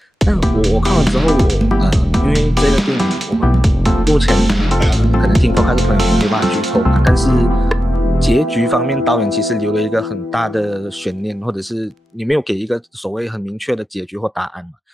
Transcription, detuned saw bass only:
0.21 1.06 E1 loud
1.07 1.48 E1 medium
1.50 1.91 G1 medium
1.93 2.77 E1 loud
3.43 3.62 B1 medium
3.64 4.48 F1 loud
4.50 4.91 F1 medium
4.92 5.34 A1 medium
5.35 6.20 F1 loud
6.85 7.05 C2 medium
7.07 8.31 E1 loud

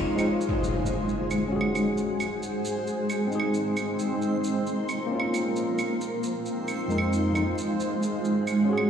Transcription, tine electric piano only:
0.00 0.15 G#3 medium
0.00 0.16 C4 medium
0.00 0.17 D#4 loud
0.16 0.25 G#3 medium
0.16 0.26 C4 medium
0.20 0.27 D#4 loud
1.48 2.25 C#4 medium
1.48 2.27 F#4 medium
1.56 2.29 G#4 medium
3.27 4.04 C4 medium
3.27 4.06 D#4 medium
3.35 4.08 G#4 medium
5.07 5.83 A#3 medium
5.11 5.85 C#4 medium
5.11 5.87 F4 medium
6.88 7.31 F2 medium
6.88 7.32 G#3 medium
6.88 7.32 C4 medium
6.92 7.33 D#4 medium
7.33 7.41 F2 medium
7.33 7.42 G#3 medium
7.33 7.43 C4 medium
7.33 7.43 D#4 medium
8.65 8.89 C#4 medium
8.69 8.89 F#4 medium
8.69 8.89 G#4 medium

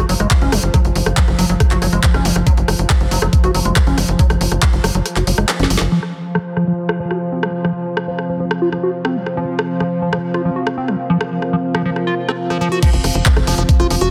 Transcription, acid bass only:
0.09 0.14 F#3 medium
0.20 0.28 G#3 medium
0.42 0.54 C#4 medium
0.52 0.60 F#3 medium
0.74 0.82 F#3 loud
1.17 1.20 F#3 medium
1.39 1.46 F#3 medium
1.49 1.55 F#3 medium
1.71 1.79 F#4 medium
1.82 1.87 F#3 medium
1.93 2.00 G#3 medium
2.14 2.26 C#4 medium
2.25 2.33 F#3 medium
2.47 2.54 F#3 loud
2.90 2.93 F#3 medium
3.11 3.19 F#3 medium
3.22 3.27 F#3 medium
3.44 3.51 F#4 medium
3.54 3.60 F#3 medium
3.65 3.73 G#3 medium
3.87 3.99 C#4 medium
3.98 4.05 F#3 medium
4.19 4.27 F#3 loud
4.62 4.65 F#3 medium
4.84 4.92 F#3 medium
4.95 5.00 F#3 medium
5.16 5.24 F#4 medium
5.27 5.32 F#3 medium
5.38 5.46 G#3 medium
5.59 5.72 C#4 medium
5.70 5.78 F#3 medium
5.92 6.00 F3 loud
6.35 6.38 F3 medium
6.57 6.64 F3 medium
6.67 6.73 F3 medium
6.89 6.97 F4 medium
7.00 7.05 F3 medium
7.11 7.18 F#4 medium
7.32 7.44 C4 medium
7.43 7.51 F3 medium
7.65 7.72 F3 loud
8.08 8.11 F3 medium
8.29 8.37 F3 medium
8.40 8.45 F3 medium
8.62 8.69 F4 medium
8.72 8.78 F3 medium
8.83 8.91 F#4 medium
9.05 9.17 C4 medium
9.16 9.23 F3 medium
9.37 9.45 F3 loud
9.80 9.83 F3 medium
10.02 10.10 F3 medium
10.13 10.18 F3 medium
10.34 10.42 F4 medium
10.45 10.50 F3 medium
10.56 10.64 F#4 medium
10.77 10.90 C4 medium
10.88 10.96 F3 medium
11.10 11.18 F3 loud
11.53 11.56 F3 medium
11.75 11.82 F3 medium
11.85 11.91 F3 medium
12.07 12.15 F4 medium
12.29 12.32 C4 medium
12.50 12.58 F3 medium
12.61 12.69 F3 loud
12.72 12.79 F#4 medium
12.82 12.90 F3 loud
13.26 13.29 F3 medium
13.47 13.55 F3 medium
13.58 13.63 F3 medium
13.80 13.87 F4 medium
13.90 13.96 F3 medium
14.01 14.09 F#4 medium

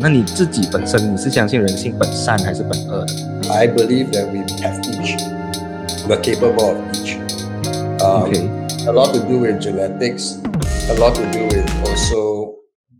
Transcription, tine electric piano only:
0.00 0.77 F3 medium
0.00 0.77 D#4 medium
0.00 0.78 G4 medium
0.00 0.78 G#4 medium
0.00 0.79 F5 medium
0.78 2.00 G#3 medium
0.78 2.00 D#4 medium
0.78 2.01 A#4 medium
0.78 2.01 B4 medium
0.82 2.02 F#5 medium
2.00 3.40 D#3 medium
2.00 3.40 D#4 medium
2.00 3.41 F#4 medium
2.00 3.42 C#5 medium
2.05 3.42 F5 medium
3.41 4.98 G3 medium
3.41 4.98 D4 medium
3.41 4.99 A4 medium
3.41 5.00 A#4 medium
3.46 5.00 F5 medium
4.99 6.38 F3 medium
4.99 6.39 D#4 medium
4.99 6.39 G4 medium
4.99 6.40 G#4 medium
5.03 6.41 F5 medium
6.39 7.61 G#3 medium
6.39 7.61 D#4 medium
6.39 7.62 A#4 medium
6.39 7.63 B4 medium
6.44 7.63 F#5 medium
7.62 9.01 D#3 medium
7.62 9.02 D#4 medium
7.62 9.03 F#4 medium
7.62 9.03 C#5 medium
7.67 9.04 F5 medium
9.02 10.59 G3 medium
9.02 10.60 D4 medium
9.02 10.60 A4 medium
9.02 10.61 A#4 medium
9.07 10.62 F5 medium
10.60 11.11 F3 loud
10.60 11.12 D#4 medium
10.60 11.13 G4 medium
10.60 11.14 G#4 medium
10.65 11.14 F5 loud
11.12 11.82 F3 medium
11.12 11.82 D#4 medium
11.12 11.83 F4 medium
11.12 11.84 G#4 medium
11.17 11.84 F5 loud
11.84 12.00 F3 medium
11.84 12.00 D#4 medium
11.84 12.01 G4 medium
11.84 12.01 G#4 medium
11.84 12.01 F5 medium
12.00 12.13 G#3 medium
12.00 12.13 D#4 medium
12.00 12.13 G#4 medium
12.00 12.13 B4 medium
12.05 12.13 G#5 loud

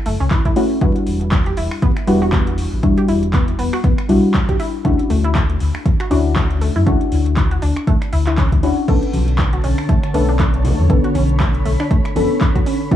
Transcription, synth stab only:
0.56 0.79 A3 loud
0.56 0.79 C#4 medium
0.56 0.79 E4 medium
0.56 0.79 F#4 loud
0.81 2.05 G3 medium
0.81 2.05 D4 medium
0.81 2.05 E4 medium
0.81 2.05 F#4 loud
2.07 2.80 G3 medium
2.07 2.80 D4 medium
2.07 2.81 E4 medium
2.07 2.81 F#4 loud
2.83 4.06 G3 medium
2.83 4.07 D4 medium
2.83 4.07 E4 medium
2.83 4.07 F#4 loud
4.09 4.82 G3 medium
4.09 4.82 D4 medium
4.09 4.82 E4 medium
4.09 4.82 F#4 loud
4.84 6.08 C#4 medium
4.84 6.08 D4 medium
4.84 6.08 E4 medium
4.84 6.09 F#4 loud
6.10 6.84 C#4 medium
6.10 6.84 D4 medium
6.10 6.84 E4 medium
6.10 6.84 F#4 loud
6.86 8.10 C#4 medium
6.86 8.10 D4 medium
6.86 8.10 E4 medium
6.86 8.10 F#4 loud
8.63 8.85 C#4 medium
8.63 8.86 D4 medium
8.63 8.86 E4 medium
8.63 8.86 F#4 loud
8.88 10.11 B3 medium
8.88 10.12 C#4 medium
8.88 10.12 D4 medium
8.88 10.12 A4 loud
10.14 10.87 B3 medium
10.14 10.87 C#4 medium
10.14 10.87 D4 medium
10.14 10.88 A4 loud
10.89 12.13 B3 medium
10.89 12.13 C#4 medium
10.89 12.13 D4 medium
10.89 12.14 A4 loud
12.15 12.89 B3 medium
12.15 12.89 C#4 medium
12.15 12.89 D4 medium
12.15 12.89 A4 loud
12.91 12.96 A3 medium
12.91 12.96 C#4 medium
12.91 12.96 E4 medium
12.91 12.96 F#4 loud

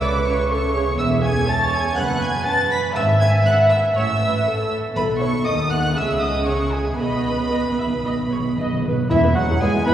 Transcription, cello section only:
0.00 0.94 C#3 medium
0.98 1.39 E2 medium
1.97 2.38 F#2 medium
2.95 3.37 G#2 medium
3.95 4.37 A2 medium
4.95 5.42 B2 medium
5.45 5.95 D#3 medium
5.95 6.99 C#3 medium
6.99 8.85 B2 medium
9.10 9.34 E3 medium
9.36 9.44 F#3 medium
9.61 9.69 G#3 medium
9.86 9.94 B3 medium

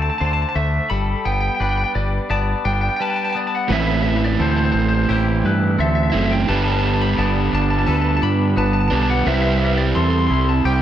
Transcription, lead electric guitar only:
0.02 0.09 A5 loud
0.10 0.18 A5 medium
0.18 0.25 A5 medium
0.25 0.33 A5 medium
0.33 0.41 A5 medium
0.42 0.48 A5 medium
0.49 0.57 A5 medium
0.56 0.92 E5 medium
0.90 1.26 B5 medium
1.25 1.31 G5 medium
1.32 1.39 G5 medium
1.40 1.47 G5 medium
1.47 1.54 G5 medium
1.55 1.61 G5 medium
1.62 1.68 G5 medium
1.69 1.76 G5 medium
1.77 1.83 G5 medium
1.84 1.91 G5 medium
1.95 2.31 D5 medium
2.30 2.66 A5 medium
2.65 2.73 G5 medium
2.73 2.81 G5 medium
2.81 2.89 G5 medium
2.89 2.96 G5 medium
2.96 3.04 G5 medium
3.02 3.12 G5 medium
3.02 3.09 A5 loud
3.10 3.21 G5 medium
3.10 3.16 A5 medium
3.16 3.24 A5 medium
3.22 3.29 G5 medium
3.22 3.32 A5 medium
3.30 3.38 G5 medium
3.30 3.39 A5 medium
3.36 3.68 D5 medium
3.36 3.47 A5 medium
3.47 3.55 A5 medium
3.55 3.71 F#5 medium
3.72 3.78 E5 medium
3.79 3.86 E5 medium
3.87 3.94 E5 medium
3.94 4.02 E5 medium
4.02 4.08 E5 medium
4.08 4.16 E5 medium
4.17 4.24 E5 medium
4.25 4.41 D5 medium
4.42 4.49 C5 medium
4.50 4.56 C5 medium
4.57 4.64 C5 medium
4.65 4.72 C5 medium
4.72 4.79 C5 medium
4.80 4.87 C5 medium
4.88 4.94 C5 medium
4.94 5.02 C5 medium
5.03 5.11 C5 medium
5.11 5.45 C5 loud
5.46 5.80 B4 medium
5.80 5.88 E5 loud
5.88 5.95 E5 medium
5.95 6.03 E5 loud
6.03 6.09 E5 medium
6.10 6.17 E5 loud
6.18 6.25 E5 medium
6.26 6.33 E5 medium
6.31 6.48 G5 loud
6.49 6.56 A5 loud
6.64 6.71 A5 medium
6.72 6.78 A5 medium
6.79 6.86 A5 loud
6.87 6.94 A5 medium
6.94 7.02 A5 medium
7.02 7.19 B5 loud
7.19 7.53 A5 loud
7.55 7.62 A5 loud
7.62 7.70 A5 medium
7.70 7.78 A5 medium
7.79 7.86 A5 medium
7.86 7.94 A5 loud
7.94 8.01 A5 medium
8.01 8.08 A5 loud
8.09 8.16 A5 medium
8.17 8.24 A5 medium
8.23 8.55 B5 loud
8.58 8.65 A5 loud
8.66 8.73 A5 medium
8.73 8.80 A5 loud
8.80 8.87 A5 loud
8.88 8.95 A5 loud
8.95 9.02 A5 medium
9.03 9.10 A5 loud
9.10 9.25 F#5 loud
9.27 9.34 E5 medium
9.34 9.41 E5 medium
9.42 9.49 E5 medium
9.50 9.58 E5 medium
9.58 9.64 E5 medium
9.65 9.72 E5 medium
9.72 9.77 E5 medium
9.78 9.96 D5 loud
9.95 10.02 C6 loud
10.03 10.10 C6 medium
10.10 10.18 C6 loud
10.18 10.26 C6 loud
10.27 10.33 C6 loud
10.34 10.41 C6 medium
10.41 10.49 C6 loud
10.49 10.64 A5 loud
10.65 10.73 G5 loud
10.74 10.81 G5 medium

